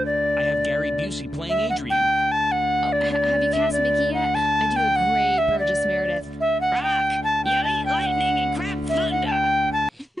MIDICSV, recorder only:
0, 0, Header, 1, 2, 480
1, 0, Start_track
1, 0, Key_signature, 2, "major"
1, 0, Tempo, 412229
1, 58, Time_signature, 6, 3, 24, 8
1, 11515, End_track
2, 0, Start_track
2, 0, Title_t, "Recorder"
2, 0, Program_c, 0, 74
2, 66, Note_on_c, 0, 74, 78
2, 1215, Note_off_c, 0, 74, 0
2, 1740, Note_on_c, 0, 76, 73
2, 1962, Note_off_c, 0, 76, 0
2, 1976, Note_on_c, 0, 78, 77
2, 2046, Note_off_c, 0, 78, 0
2, 2213, Note_on_c, 0, 79, 98
2, 2697, Note_on_c, 0, 81, 89
2, 2714, Note_off_c, 0, 79, 0
2, 2931, Note_on_c, 0, 78, 94
2, 2948, Note_off_c, 0, 81, 0
2, 3405, Note_on_c, 0, 74, 82
2, 3423, Note_off_c, 0, 78, 0
2, 3621, Note_off_c, 0, 74, 0
2, 3628, Note_on_c, 0, 74, 92
2, 4111, Note_on_c, 0, 76, 93
2, 4128, Note_off_c, 0, 74, 0
2, 4332, Note_off_c, 0, 76, 0
2, 4339, Note_on_c, 0, 74, 84
2, 4803, Note_off_c, 0, 74, 0
2, 4819, Note_on_c, 0, 78, 86
2, 5062, Note_on_c, 0, 81, 100
2, 5079, Note_off_c, 0, 78, 0
2, 5546, Note_on_c, 0, 79, 89
2, 5564, Note_off_c, 0, 81, 0
2, 5775, Note_on_c, 0, 78, 96
2, 5792, Note_off_c, 0, 79, 0
2, 6266, Note_on_c, 0, 76, 85
2, 6283, Note_off_c, 0, 78, 0
2, 6504, Note_off_c, 0, 76, 0
2, 6511, Note_on_c, 0, 74, 82
2, 7198, Note_off_c, 0, 74, 0
2, 7459, Note_on_c, 0, 76, 84
2, 7690, Note_off_c, 0, 76, 0
2, 7697, Note_on_c, 0, 78, 72
2, 7939, Note_off_c, 0, 78, 0
2, 7952, Note_on_c, 0, 79, 86
2, 8410, Note_off_c, 0, 79, 0
2, 8429, Note_on_c, 0, 81, 89
2, 8665, Note_off_c, 0, 81, 0
2, 8673, Note_on_c, 0, 79, 92
2, 8889, Note_off_c, 0, 79, 0
2, 8896, Note_on_c, 0, 81, 85
2, 9138, Note_off_c, 0, 81, 0
2, 9146, Note_on_c, 0, 79, 80
2, 9325, Note_off_c, 0, 79, 0
2, 9325, Note_on_c, 0, 79, 57
2, 9389, Note_on_c, 0, 78, 87
2, 9407, Note_off_c, 0, 79, 0
2, 9943, Note_off_c, 0, 78, 0
2, 10356, Note_on_c, 0, 76, 72
2, 10589, Note_off_c, 0, 76, 0
2, 10610, Note_on_c, 0, 78, 73
2, 10760, Note_off_c, 0, 78, 0
2, 10786, Note_on_c, 0, 81, 56
2, 10846, Note_on_c, 0, 79, 81
2, 10864, Note_off_c, 0, 81, 0
2, 11319, Note_off_c, 0, 79, 0
2, 11326, Note_on_c, 0, 81, 83
2, 11515, Note_off_c, 0, 81, 0
2, 11515, End_track
0, 0, End_of_file